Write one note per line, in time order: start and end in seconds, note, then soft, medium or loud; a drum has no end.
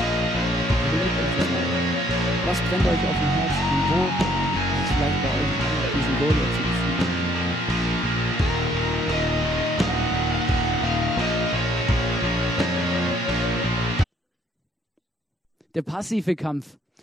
0.00 0.25 A#1 loud
0.00 0.32 A#2 medium
0.00 0.33 F3 medium
0.00 0.34 A#3 medium
0.00 0.33 D#5 loud
0.00 crash medium
0.33 0.60 A#1 medium
0.33 0.68 A#2 loud
0.33 0.69 F3 loud
0.33 0.71 A#3 loud
0.33 2.41 C#5 loud
0.70 0.96 A#1 loud
0.70 1.03 A#2 medium
0.70 1.03 F3 medium
0.70 1.05 A#3 loud
0.70 kick medium
0.70 crash medium
1.04 1.30 A#1 loud
1.04 1.37 A#2 loud
1.04 1.37 F3 loud
1.04 1.39 A#3 loud
1.38 1.91 F2 loud
1.38 1.72 A#2 loud
1.38 1.73 F3 loud
1.38 1.74 A#3 loud
1.38 snare loud
1.38 crash medium
1.73 2.07 A#2 loud
1.73 2.08 F3 loud
1.73 2.09 A#3 loud
2.08 2.35 A#1 medium
2.08 2.42 A#2 medium
2.08 2.42 F3 medium
2.08 2.44 A#3 loud
2.08 crash medium
2.43 2.70 A#1 medium
2.43 2.76 A#2 medium
2.43 2.77 F3 medium
2.43 5.59 A#3 medium
2.78 3.06 F#1 loud
2.78 3.11 F#2 medium
2.78 3.12 C#3 loud
2.78 3.13 F#3 loud
2.78 kick loud
2.78 crash medium
2.86 3.54 F#5 loud
3.12 3.40 F#1 medium
3.12 3.48 F#2 loud
3.12 3.48 C#3 loud
3.12 3.48 F#3 loud
3.49 4.01 F#1 loud
3.49 3.82 F#2 medium
3.49 3.82 C#3 loud
3.49 3.83 F#3 loud
3.49 4.04 A#5 loud
3.49 crash medium
3.84 4.17 F#2 medium
3.84 4.18 C#3 loud
3.84 4.18 F#3 loud
4.04 4.19 G#5 loud
4.18 4.45 F#1 loud
4.18 4.53 F#2 loud
4.18 4.53 C#3 loud
4.18 4.54 F#3 loud
4.18 4.56 A#5 loud
4.18 snare loud
4.18 crash medium
4.54 4.80 F#1 medium
4.54 4.88 F#2 medium
4.54 4.89 C#3 medium
4.54 4.90 F#3 loud
4.54 4.88 G#5 loud
4.89 5.16 F#1 medium
4.89 5.22 F#2 medium
4.89 5.23 C#3 medium
4.89 5.23 F#3 loud
4.89 5.25 F#5 medium
4.89 kick medium
4.89 crash medium
5.23 5.50 G#1 medium
5.23 5.56 F#2 medium
5.23 5.57 C#3 medium
5.23 5.57 F#3 loud
5.23 5.91 C#5 medium
5.58 5.85 A#1 medium
5.58 5.92 A#2 medium
5.58 5.93 F3 loud
5.58 5.94 A#3 medium
5.58 crash medium
5.93 6.20 A#1 medium
5.93 6.27 A#2 loud
5.93 6.28 F3 loud
5.93 6.29 A#3 loud
6.28 6.55 A#1 medium
6.28 6.62 A#2 medium
6.28 6.62 F3 medium
6.28 6.64 A#3 loud
6.28 kick loud
6.28 crash medium
6.63 6.90 A#1 medium
6.63 6.97 A#2 loud
6.63 6.97 F3 loud
6.63 6.99 A#3 loud
6.98 7.51 F2 medium
6.98 7.33 A#2 loud
6.98 7.34 F3 loud
6.98 7.35 A#3 loud
6.98 snare loud
6.98 crash medium
7.34 7.68 A#2 medium
7.34 7.69 F3 loud
7.34 7.70 A#3 medium
7.68 7.94 A#1 medium
7.68 8.03 A#2 medium
7.68 8.04 F3 medium
7.68 8.05 A#3 medium
7.68 crash medium
8.03 8.29 A#1 medium
8.03 8.37 A#2 medium
8.03 8.37 F3 medium
8.03 11.19 A#3 medium
8.39 8.65 D#1 medium
8.39 8.73 D#2 medium
8.39 8.73 A#2 medium
8.39 8.74 D#3 loud
8.39 9.12 A#4 loud
8.39 kick loud
8.39 crash medium
8.73 8.99 D#1 medium
8.73 9.08 D#2 loud
8.73 9.08 A#2 loud
8.73 9.09 D#3 loud
9.08 9.60 D#1 medium
9.08 9.41 D#2 loud
9.08 9.43 A#2 loud
9.08 9.43 D#3 loud
9.08 crash medium
9.12 9.76 D#5 loud
9.42 9.77 D#2 medium
9.42 9.77 A#2 loud
9.42 9.78 D#3 loud
9.78 10.04 D#1 medium
9.78 10.13 D#2 loud
9.78 10.13 A#2 loud
9.78 10.14 D#3 loud
9.78 10.28 F#5 loud
9.78 snare loud
9.78 crash medium
10.12 10.38 D#1 medium
10.12 10.48 D#2 medium
10.12 10.49 A#2 loud
10.12 10.49 D#3 loud
10.32 10.83 F#5 loud
10.49 10.75 D#1 medium
10.49 10.82 D#2 medium
10.49 10.83 A#2 medium
10.49 10.83 D#3 medium
10.49 kick loud
10.49 crash medium
10.82 11.08 D#1 medium
10.82 11.16 D#2 medium
10.82 11.16 A#2 medium
10.82 11.17 D#3 medium
10.82 11.16 F5 medium
11.17 11.44 A#1 loud
11.17 11.52 A#2 medium
11.17 11.53 F3 loud
11.17 11.53 A#3 medium
11.17 11.54 D#5 loud
11.17 crash medium
11.53 11.79 A#1 medium
11.53 11.87 A#2 loud
11.53 11.88 F3 loud
11.53 11.90 A#3 loud
11.53 13.60 C#5 medium
11.88 12.15 A#1 medium
11.88 12.22 A#2 loud
11.88 12.23 F3 loud
11.88 12.24 A#3 loud
11.88 kick medium
11.88 crash medium
12.22 12.49 A#1 loud
12.22 12.56 A#2 loud
12.22 12.57 F3 medium
12.22 12.59 A#3 loud
12.57 13.10 F2 loud
12.57 12.91 A#2 loud
12.57 12.91 F3 loud
12.57 12.92 A#3 loud
12.57 snare loud
12.57 crash medium
12.92 13.26 A#2 medium
12.92 13.27 F3 loud
12.92 13.28 A#3 loud
13.27 13.55 A#1 medium
13.27 13.62 A#2 medium
13.27 13.63 F3 medium
13.27 13.64 A#3 loud
13.27 crash medium
13.63 13.90 A#1 medium
13.63 13.96 A#2 medium
13.63 13.97 F3 medium
13.63 14.04 A#3 medium
13.98 14.04 F#1 medium
13.98 14.04 F#2 loud
13.98 14.04 C#3 medium
13.98 14.04 F#3 loud
13.98 14.04 F#5 loud
13.98 kick loud
13.98 crash medium